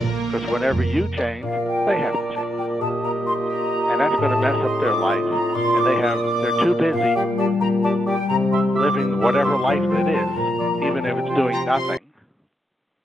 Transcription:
Already playing: harp A#2 F3 A#3 D4 F4
0.01 double bass section A#1, cello section A#2, viola section A#3, violin section A#4
0.49 violin section A#4 D5
0.73 double bass section F1, cello section F2
1.19 violin section A#4 D5
1.42 harp A#2, bassoon A#2, clarinet A#4, cor anglais D5, flute section F5
1.66 harp A#3, flute section G5
1.90 harp D4, flute section A5
2.12 harp F4, flute section A#5
2.35 harp D4, flute section A5
2.58 harp A#3, flute section G5
2.80 harp A#2, clarinet G4, cor anglais D#5, flute section A5
3.04 harp A#3, flute section A#5
3.27 harp D#4, flute section C6
3.50 harp G4, flute section A#5
3.73 harp D#4
3.95 harp A#3
4.18 harp A2, bassoon A2, flute section A5
4.40 harp C4, flute section A#5
4.63 harp D#4, flute section C6
4.85 clarinet F4, harp F4, flute section D6
5.08 harp D#4, flute section C6
5.32 harp C4, flute section A#5
5.54 harp A#2, bassoon A#2, cor anglais D5, flute section C6
5.78 harp A#3, flute section D6
6.01 harp D4, flute section D#6
6.24 harp F4, flute section D6
6.47 harp D4
6.70 harp A#3
6.93 bassoon A#2, harp A#2, flute section F5
7.15 harp G3, clarinet G4, cor anglais D5, flute section G5
7.38 harp D4, clarinet G4, cor anglais D5, flute section A5
7.61 bassoon A#2, harp G4, flute section A#5
7.83 harp D4, clarinet G4, cor anglais D5, flute section A5
8.07 harp G3, clarinet G4, cor anglais D5, flute section G5
8.30 harp C3, bassoon C3, flute section A#5
8.52 harp G3, clarinet G4, cor anglais E5, flute section C6
8.75 harp E4, clarinet G4, cor anglais E5, flute section D6
8.98 bassoon G2, harp G4, flute section E6
9.21 harp E4, clarinet G4, cor anglais E5, flute section D6
9.43 harp G3, clarinet G4, cor anglais E5, flute section C6
9.67 harp F2, bassoon F3, flute section F5
9.89 harp F3, clarinet A4, cor anglais C5, flute section G5
10.13 harp F4 A4, clarinet A4, cor anglais C5, flute section A5
10.36 harp A#2, bassoon A#2, flute section A#5
10.59 harp F3, clarinet F4, cor anglais D5
10.82 harp F4 D5, clarinet F4, cor anglais D5, flute section A5
10.99 flute section A5
11.06 harp C3, bassoon C3, flute section G5
11.29 harp F3, clarinet F4, cor anglais C5
11.52 harp F4 C5, clarinet F4, cor anglais C5, violin section A#5
11.75 harp C3, bassoon C3, violin section C6

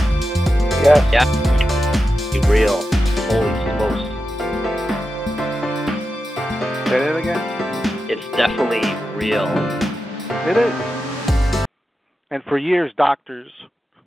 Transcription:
Already playing: ambient pad F4 C5 A5, string section C5 D6
0.10 fingered electric bass D2, tambourine
0.21 open hi-hat, tambourine
0.35 fingered electric bass F2, closed hi-hat, tambourine
0.46 grand piano F3 B3 G4 A4 F5, kick, closed hi-hat, tambourine
0.59 closed hi-hat, tambourine, high conga
0.71 fingered electric bass F1, grand piano F3 B3 G4 A4 E5, open hi-hat, tambourine
0.84 closed hi-hat, tambourine
0.95 grand piano D3 D4 F4 C5 E5, kick, snare, closed hi-hat, tambourine
1.09 snare, tambourine
1.20 fingered electric bass D2, open hi-hat, tambourine
1.33 snare, closed hi-hat, tambourine, high conga
1.44 fingered electric bass D2, grand piano D3 D4 F4 C5 E5, kick, closed hi-hat, tambourine
1.58 closed hi-hat, tambourine
1.69 grand piano D3 D4 F4 C5 D5, snare, open hi-hat, tambourine
1.83 closed hi-hat, tambourine
1.93 kick, snare, closed hi-hat, tambourine, high conga
2.07 fingered electric bass A1, closed hi-hat, tambourine
2.18 open hi-hat, tambourine
2.32 fingered electric bass C2, closed hi-hat, tambourine
2.42 grand piano C3 C4 G4 A4 F5, kick, closed hi-hat, open hi-hat, tambourine
2.56 snare, closed hi-hat, tambourine, high conga
2.68 snare, open hi-hat, tambourine
2.81 closed hi-hat, tambourine
2.92 kick, snare, closed hi-hat, tambourine
3.06 snare, closed hi-hat, tambourine
3.17 grand piano G3 C4 G4 A4 D5, open hi-hat
3.30 fingered electric bass A1, closed hi-hat, tambourine, high conga
3.41 grand piano G3 C4 G4 A4 F5, ambient pad G4, string section C5 D6, tambourine, impact
3.55 tambourine
3.66 grand piano G3 C4 G4 A4 E5
3.79 tambourine
3.90 snare, tambourine, high conga
4.05 tambourine
4.28 tambourine
4.38 grand piano F3 B3 F4 G4 A4 F5, tambourine
4.53 tambourine, high conga
4.64 grand piano F3 B3 F4 G4 A4 E5
4.78 tambourine
4.89 grand piano D3 D4 F4 C5 E5, snare, tambourine
5.02 tambourine
5.14 ambient pad D4
5.26 tambourine, high conga
5.38 grand piano D3 D4 F4 C5 E5, tambourine
5.52 tambourine
5.63 grand piano D3 D4 F4 C5 D5
5.76 tambourine
5.87 snare, tambourine, high conga
6.01 tambourine
6.25 tambourine
6.36 grand piano C3 C4 G4 A4 F5, tambourine
6.50 tambourine, high conga
6.61 grand piano C3 C4 G4 A4 D#5
6.74 tambourine
6.86 grand piano C3 C4 G4 A4 D#5, snare, tambourine
6.99 tambourine
7.24 tambourine, high conga
7.35 grand piano G3 C4 G4 A4 F5, ambient pad G4, tambourine, riser
7.48 tambourine
7.59 grand piano G3 C4 G4 A4 E5
7.73 tambourine
7.84 snare, tambourine, high conga
7.98 tambourine
8.22 tambourine
8.33 grand piano F3 B3 F4 G4 A4 F5, tambourine
8.47 tambourine, high conga
8.58 grand piano F3 B3 F4 G4 A4 E5
8.71 tambourine
8.82 grand piano D3 D4 F4 C5 E5, snare, tambourine
8.96 tambourine
9.07 ambient pad D4
9.21 tambourine, high conga
9.31 grand piano D3 D4 F4 C5 E5, tambourine
9.45 tambourine
9.56 grand piano D3 D4 F4 C5 D5
9.70 tambourine
9.81 snare, tambourine, high conga
9.94 tambourine
10.20 tambourine
10.30 grand piano C3 C4 G4 A4 F5
10.55 grand piano C3 C4 G4 A4 D#5
10.79 grand piano C3 C4 G4 A4 D#5
11.28 fingered electric bass G1, grand piano G3 C4 G4 A4 F5, string section A4 A5, kick, closed hi-hat, crash, tambourine
11.42 tambourine
11.53 grand piano G3 C4 G4 A4 E5, open hi-hat, tambourine

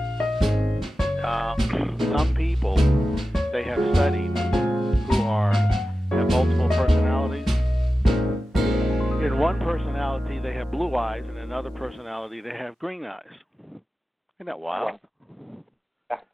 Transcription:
Already playing: upright bass A#1, grand piano F5
0.20 grand piano D#5
0.41 upright bass G#1, grand piano D#3 C4 C#4 G#4, kick, snare, hi-hat pedal
0.81 muted upright bass stroke, snare
0.99 upright bass F#1, grand piano C#5, brush sweep, kick, snare
1.58 upright bass A#1, kick, snare, hi-hat pedal
1.99 grand piano C#3 A3 B3 D#4, snare
2.17 upright bass B1, brush sweep, kick, snare
2.76 upright bass C#2, grand piano C#3 A3 B3 D#4, kick, snare, hi-hat pedal
2.93 upright bass B1
3.13 upright bass A1, snare
3.35 upright bass D#2, grand piano C#5, brush sweep, kick, snare
3.75 grand piano C#3 G#3 F4 F#4, muted upright bass stroke
3.93 upright bass F2, grand piano F#5, kick, snare, hi-hat pedal
4.35 grand piano F5, snare
4.52 upright bass A#2, grand piano C#3 G#3 C4 F4 G#5, brush sweep, kick, snare
4.93 kick
5.10 upright bass G#2, grand piano A#5, kick, snare, hi-hat pedal
5.51 grand piano F5, snare
5.70 upright bass F#2, grand piano F#5, brush sweep, kick, snare
6.11 grand piano C#3 F#3 A#3 E4 C#5
6.29 upright bass E2, kick, snare, hi-hat pedal
6.70 grand piano D#5, snare
6.88 upright bass D#2, grand piano C#3 A3 B3 D#4, brush sweep, kick, snare
7.46 upright bass B1, kick, snare, hi-hat pedal
8.05 upright bass A#1, grand piano A#2 G#3 C4 C#4 D#4 A#4, kick, snare
8.55 upright bass A#1, grand piano A#2 G#3 C4 C#4 D#4 A#4, kick, crash
8.65 grand piano G#4
8.73 grand piano C5
8.81 grand piano D#5
8.90 grand piano G#5
9.00 grand piano C6
9.11 grand piano D#6
9.23 grand piano G#6

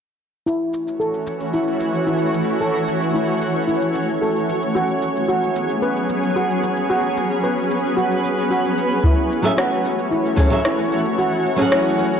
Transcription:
0.46 ambient pad E3 A3 C#4 F#4 C#5, steel pan E4, shaker
0.74 shaker
0.88 shaker
1.00 steel pan A4, shaker
1.14 shaker
1.27 shaker
1.40 shaker
1.54 steel pan E4, shaker
1.68 shaker
1.80 shaker
1.94 shaker
2.07 steel pan E4, shaker
2.21 shaker
2.34 shaker
2.48 shaker
2.61 steel pan A4, shaker
2.88 shaker
3.02 shaker
3.14 steel pan E4, shaker
3.29 shaker
3.42 shaker
3.55 shaker
3.68 steel pan E4, shaker
3.82 shaker
3.95 shaker
4.09 shaker
4.22 steel pan A4, shaker
4.36 shaker
4.49 shaker
4.63 shaker
4.74 ambient pad F#3 B3 G#4, steel pan F#4, shaker
5.02 shaker
5.16 shaker
5.29 steel pan F#4, shaker
5.43 shaker
5.56 shaker
5.69 shaker
5.82 steel pan B4, shaker
5.96 shaker
6.09 shaker
6.23 shaker
6.36 steel pan F#4, shaker
6.50 shaker
6.63 shaker
6.76 shaker
6.90 steel pan F#4, ambient pad B4, shaker
7.17 shaker
7.31 shaker
7.43 steel pan B4, shaker
7.57 shaker
7.71 shaker
7.84 shaker
7.97 steel pan F#4, shaker
8.12 shaker
8.25 shaker
8.38 shaker
8.51 steel pan F#4, shaker
8.65 shaker
8.78 shaker
8.92 shaker
9.04 ambient pad E3 A3 F#4 C#5, steel pan E4, kick, shaker
9.32 shaker
9.42 nylon-string guitar F#3 C#4 G#4 A4 E5, shaker
9.58 steel pan F#4, cross-stick, shaker
9.72 shaker
9.85 shaker
9.99 shaker
10.11 steel pan E4, shaker
10.26 shaker
10.36 nylon-string guitar F#3 C#4 G#4 A4 C#5, kick, shaker
10.50 nylon-string guitar F#3 C#4 G#4 A4 E5, shaker
10.65 steel pan E4, cross-stick, shaker
10.79 shaker
10.92 shaker
11.05 shaker
11.19 steel pan F#4, shaker
11.46 shaker
11.56 nylon-string guitar F#3 C#4 G#4, shaker
11.60 nylon-string guitar A4 F#5
11.72 steel pan E4, cross-stick, shaker
11.86 shaker
11.99 shaker
12.13 shaker

